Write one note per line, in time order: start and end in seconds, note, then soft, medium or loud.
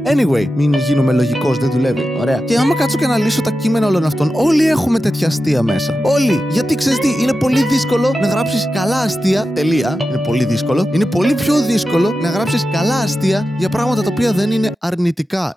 0.00 0.40 B3 medium
0.00 0.16 E4 medium
0.00 1.63 F#4 medium
0.09 2.56 D3 medium
0.40 1.00 B3 medium
0.71 1.32 D4 medium
0.71 1.36 D5 loud
1.02 1.94 B3 medium
1.33 2.25 D4 medium
1.33 1.98 B4 loud
1.64 4.12 F#4 medium
1.95 2.63 B3 medium
1.95 2.59 C#5 medium
2.26 2.63 D4 medium
2.57 5.04 D3 medium
2.57 3.22 B4 loud
2.88 3.50 A3 medium
3.19 3.80 C#4 medium
3.19 4.40 A4 medium
3.50 4.42 A3 medium
3.81 4.72 C#4 medium
4.12 6.59 F#4 medium
4.43 5.35 A3 medium
4.74 5.11 C#4 medium
5.05 7.50 D3 medium
5.36 5.97 A3 medium
5.66 6.27 D4 medium
5.66 6.31 D5 medium
5.98 6.89 A3 medium
6.29 7.19 D4 medium
6.29 6.93 B4 medium
6.59 8.16 F#4 medium
6.90 7.58 A3 medium
6.90 7.53 C#5 medium
7.21 7.58 D4 medium
7.52 9.99 D3 medium
7.52 8.16 B4 medium
7.83 8.44 B3 medium
8.13 8.74 E4 medium
8.13 9.34 E5 medium
8.44 9.37 B3 medium
8.75 9.67 E4 medium
9.07 11.54 F#4 medium
9.38 10.30 B3 medium
9.68 10.06 E4 medium
9.99 12.46 D3 medium
9.99 11.24 D5 loud
10.30 10.91 B3 medium
10.61 11.22 D4 medium
10.92 11.84 B3 medium
11.23 12.14 D4 medium
11.23 11.86 C#5 loud
11.54 14.01 F#4 medium
11.85 12.53 B3 medium
11.85 12.47 B4 medium
12.16 12.53 D4 medium
12.47 14.75 D3 medium
12.47 14.60 A4 medium
12.78 13.39 A3 medium
13.08 13.69 C#4 medium
13.39 14.32 A3 medium
13.71 14.62 C#4 medium
14.01 14.75 F#4 medium
14.33 14.75 A3 medium
14.64 14.75 C#4 medium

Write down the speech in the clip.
Anyway, μην γίνομαι λογικός, δεν δουλεύει. Ωραία. Και άμα κάτσω και αναλύσω τα κείμενα όλων αυτών, όλοι έχουμε τέτοια αστεία μέσα. Όλοι. Γιατί ξέρεις τι, είναι πολύ δύσκολο να γράψεις καλά αστεία. Τελεία. Είναι πολύ δύσκολο. Είναι πολύ πιο δύσκολο να γράψεις καλά αστεία για πράγματα τα οποία δεν είναι αρνητικά